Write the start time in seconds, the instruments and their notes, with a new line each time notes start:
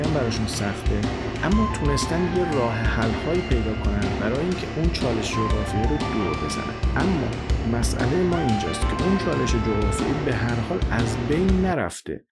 0.03 picked electric bass D1, snare, ride
0.36 picked electric bass D1, ride
0.52 picked electric bass D1, ride
0.86 picked electric bass D1, kick, ride
1.02 picked electric bass D1, snare, ride
1.20 snare
1.34 picked electric bass A1, ride
1.51 picked electric bass D1, harmonica C6, kick, ride
1.70 harmonica A5
1.85 picked electric bass D1, harmonica C6, kick, ride
2.01 picked electric bass D1, harmonica A5, snare, ride
2.19 harmonica G#5
2.33 picked electric bass D1, harmonica G5, ride
2.51 picked electric bass D1, harmonica F5, ride
2.69 harmonica F5
2.85 picked electric bass C2, kick, ride
3.02 picked electric bass D1, snare, ride
3.35 picked electric bass D1, ride
3.51 picked electric bass D1, kick, ride
3.84 picked electric bass D1, kick, ride
4.01 picked electric bass D1, snare, ride
4.35 picked electric bass D1, ride
4.51 picked electric bass D1, ride
4.84 picked electric bass D1, kick, ride
5.00 picked electric bass D1, snare, ride
5.18 snare
5.33 picked electric bass A1, harmonica C5, ride
5.50 picked electric bass D1, harmonica D5, kick, ride
5.69 harmonica G5
5.83 picked electric bass D1, harmonica A5, kick, ride
6.00 picked electric bass D1, harmonica D6, snare, ride
6.20 harmonica G5 A#5 D6
6.33 picked electric bass D1, ride
6.50 picked electric bass D1, ride
6.83 picked electric bass C2, kick, ride
7.00 picked electric bass D1, snare, ride
7.32 picked electric bass D1, ride
7.49 picked electric bass D1, kick, ride
7.82 picked electric bass D1, kick, ride
7.99 picked electric bass D1, snare, ride
8.32 picked electric bass D1, harmonica G5, ride
8.49 picked electric bass D1, ride
8.67 harmonica D5
8.82 picked electric bass D1, harmonica G4 A4 C5, kick, ride
8.98 picked electric bass D1, snare, ride
9.17 snare
9.32 picked electric bass A1, ride
9.48 picked electric bass D1, harmonica A4, kick, ride
9.82 picked electric bass D1, kick, ride
9.98 picked electric bass D1, snare, ride
10.32 picked electric bass D1, ride
10.48 picked electric bass D1, ride
10.82 picked electric bass C2, kick, ride
10.98 picked electric bass D1, snare, ride
11.30 picked electric bass D1, ride
11.49 picked electric bass D1, kick, ride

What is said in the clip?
هم براشون سخته اما تونستن یه راه حل هایی پیدا کنن برای اینکه اون چالش جغرافیایی رو دور بزنن. اما مسئله ما اینجاست که اون چالش جغرافیایی به هر حال از بین نرفته